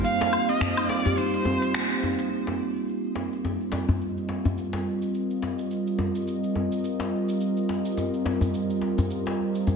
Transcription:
Already playing: analog synth pad G3 C4 F4 C5 F5
0.04 steel tongue drum A#3, kamancheh F5, open hi-hat, cabasa
0.21 open hi-hat, djembe slap, djembe tone, cabasa
0.33 low woodblock
0.49 steel tongue drum C4, kamancheh D#5, open hi-hat, cabasa
0.61 finger snap, open hi-hat, djembe bass, cabasa
0.77 steel tongue drum D#4, open hi-hat, cabasa, low woodblock
0.89 kamancheh D5, djembe slap
1.06 steel tongue drum G4, open hi-hat, djembe bass, cabasa
1.17 steel tongue drum D#4, kamancheh C5, open hi-hat, cabasa
1.34 open hi-hat, cabasa
1.45 steel tongue drum C4, djembe tone
1.62 open hi-hat, cabasa
1.74 steel tongue drum A#3, finger snap, open hi-hat, cabasa
1.90 steel tongue drum C4, open hi-hat, cabasa
2.03 steel tongue drum D#4, djembe tone
2.19 open hi-hat, cabasa
2.32 cabasa
2.47 djembe slap, djembe tone, cabasa
2.76 cabasa
2.88 cabasa
3.04 analog synth pad A#4, cabasa
3.15 djembe slap
3.32 cabasa
3.45 djembe tone, cabasa
3.61 cabasa
3.72 djembe slap, djembe tone
3.89 djembe bass, cabasa
3.99 analog synth pad D#5, cabasa
4.17 cabasa
4.29 djembe slap
4.45 djembe bass, cabasa
4.58 cabasa
4.73 djembe slap, djembe tone, cabasa
5.02 cabasa
5.14 cabasa
5.30 cabasa
5.42 djembe slap
5.59 cabasa
5.71 cabasa
5.87 cabasa
5.99 djembe tone
6.15 cabasa
6.27 cabasa
6.44 cabasa
6.55 djembe tone
6.72 cabasa
6.84 cabasa
6.99 djembe slap, djembe tone, cabasa
7.29 cabasa
7.41 cabasa
7.57 cabasa
7.69 djembe slap
7.85 cabasa
7.97 djembe tone, cabasa
8.14 cabasa
8.25 djembe slap, djembe tone
8.41 djembe bass, cabasa
8.54 cabasa
8.70 cabasa
8.81 djembe slap
8.98 djembe bass, cabasa
9.10 cabasa
9.26 djembe slap, djembe tone, cabasa
9.55 cabasa
9.67 djembe bass, cabasa

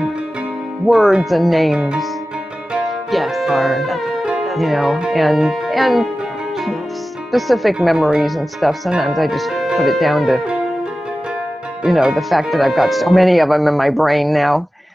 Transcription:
Already playing: lute G#3, horsehead fiddle D#4
0.00 lute D#4
0.15 lute G#3 D#4
0.34 lute G#3 D#4, horsehead fiddle C4
0.92 lute G#3 D#4
1.13 lute G#3 D#4
1.51 lute G#3 D#4
1.72 lute G#3 D#4
1.91 lute G#3 D#4
2.31 lute G#3 D#4
2.50 lute G#3 D#4
2.70 lute A#3 F4
3.08 lute A#3 F4, horsehead fiddle A#4
3.28 lute A#3 F4, horsehead fiddle C5
3.47 lute A#3 F4
3.85 horsehead fiddle A#4
4.06 lute A#3 F4
4.24 lute A#3 F4, horsehead fiddle G#4
4.63 lute A#3 F4, horsehead fiddle A#4
4.82 lute A#3 F4
5.01 lute A#3 F4, horsehead fiddle A#4
5.41 lute A#3 F4
5.60 lute A#3 F4
5.79 lute G#3 D#4, horsehead fiddle G#4
6.19 lute G#3 D#4, horsehead fiddle G#4
6.37 lute G#3 D#4
6.57 lute G#3 D#4, horsehead fiddle F4
7.15 lute G#3 D#4
7.35 lute G#3 D#4
7.74 lute G#3 D#4
7.93 lute G#3 D#4
8.13 lute G#3 D#4
8.53 lute G#3 D#4
8.72 lute G#3 D#4
8.91 lute A#3 F4
9.30 lute A#3 F4, horsehead fiddle A#4
9.49 lute A#3 F4, horsehead fiddle C5
9.69 lute A#3 F4
10.08 horsehead fiddle A#4
10.27 lute A#3 F4
10.46 lute A#3 F4, horsehead fiddle F4
10.86 lute A#3 F4, horsehead fiddle G#4
11.05 lute A#3 F4
11.24 lute A#3 F4
11.63 lute A#3 F4
11.83 lute A#3 F4
12.02 lute G#3 D#4
12.41 lute G#3 D#4, horsehead fiddle A#4
12.53 horsehead fiddle D#5
12.62 lute G#3 D#4, horsehead fiddle C5
12.80 lute G#3 D#4

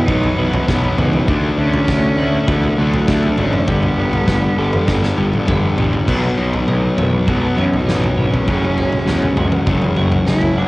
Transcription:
Already playing: clean electric guitar B2 B3 F#4
0.05 picked electric bass B1, distorted electric guitar B2 F#3 B3, cello D#4, kick, floor tom
0.23 floor tom
0.38 picked electric bass B1, distorted electric guitar B2 F#3 B3, clean electric guitar E3
0.52 cello C#4, floor tom
0.67 picked electric bass B1, distorted electric guitar B2 F#3 B3, cello B3, clean electric guitar B3, kick, snare, mid tom
0.83 floor tom
0.97 picked electric bass C#2, distorted electric guitar B2 F#3 B3, clean electric guitar E3, cello D#4, floor tom, mid tom
1.13 mid tom
1.28 picked electric bass D2, distorted electric guitar D3 A3 D4, clean electric guitar D3, kick, floor tom
1.58 picked electric bass D2, distorted electric guitar D3 A3 D4, cello C#4
1.73 floor tom
1.88 picked electric bass D2, distorted electric guitar D3 A3 D4, clean electric guitar A3, kick, snare, floor tom
2.17 picked electric bass D2, distorted electric guitar D3 A3 D4, clean electric guitar E4
2.48 picked electric bass D2, distorted electric guitar D3 A3 D4, cello B3, kick, floor tom
2.63 floor tom
2.78 picked electric bass D2, distorted electric guitar D3 A3 D4, clean electric guitar F#3, cello A3
2.93 floor tom
3.08 picked electric bass D2, distorted electric guitar D3 A3 D4, clean electric guitar A3, kick, snare
3.23 floor tom
3.38 picked electric bass G#1, distorted electric guitar D3 A3 D4, clean electric guitar F#3, cello C#4, floor tom
3.53 mid tom
3.68 picked electric bass G1, distorted electric guitar G2 D3 G3, clean electric guitar G3, cello B3, kick, floor tom
3.83 floor tom
3.98 picked electric bass G1, distorted electric guitar G2 D3 G3
4.13 floor tom
4.27 picked electric bass G1, distorted electric guitar G2 D3 G3, clean electric guitar B3, kick, snare, floor tom
4.58 picked electric bass G1, distorted electric guitar G2 D3 G3, clean electric guitar A4
4.73 mid tom
4.88 picked electric bass G1, distorted electric guitar G2 D3 G3, clean electric guitar D4, kick, snare
5.03 snare
5.17 picked electric bass G1, distorted electric guitar G2 D3 G3, clean electric guitar G3
5.33 high tom
5.47 picked electric bass G1, distorted electric guitar G2 D3 G3, clean electric guitar B3, kick, mid tom
5.78 picked electric bass A1, distorted electric guitar G2 D3 G3, clean electric guitar G3, floor tom
5.93 floor tom
6.08 picked electric bass B1, distorted electric guitar B2 F#3 B3, clean electric guitar B3, kick, floor tom, crash
6.37 picked electric bass B1, clean electric guitar D#4
6.53 floor tom
6.68 picked electric bass B1, clean electric guitar D#4, floor tom
6.97 picked electric bass B1, cello D#3, clean electric guitar C#5, floor tom, mid tom
7.15 cello F#3
7.27 picked electric bass B1, distorted electric guitar B2 F#3 B3, clean electric guitar F#4, kick, floor tom
7.31 cello G#3
7.46 cello B3
7.57 picked electric bass F#2, cello C#4, clean electric guitar C#5, mid tom
7.73 cello D#4, floor tom
7.87 picked electric bass A1, clean electric guitar D#4, snare
8.04 floor tom
8.17 picked electric bass G#1, cello C#4, clean electric guitar C#5
8.34 floor tom
8.47 picked electric bass F#1, distorted electric guitar F#2 C#3 F#3, clean electric guitar F#3, kick, floor tom
8.77 clean electric guitar G#3, floor tom
8.92 floor tom
9.06 picked electric bass E2, clean electric guitar G#3, snare, floor tom
9.22 floor tom
9.37 picked electric bass C#2, clean electric guitar F#4, floor tom, mid tom
9.52 mid tom
9.66 picked electric bass F#1, distorted electric guitar F#2 C#3 F#3, clean electric guitar C#4, kick, floor tom
9.82 mid tom
9.96 picked electric bass F#1, clean electric guitar F#4, mid tom
10.12 floor tom
10.26 picked electric bass F#1, clean electric guitar G#3, cello E4, snare
10.41 floor tom
10.56 picked electric bass F#1, cello D4, clean electric guitar F#4

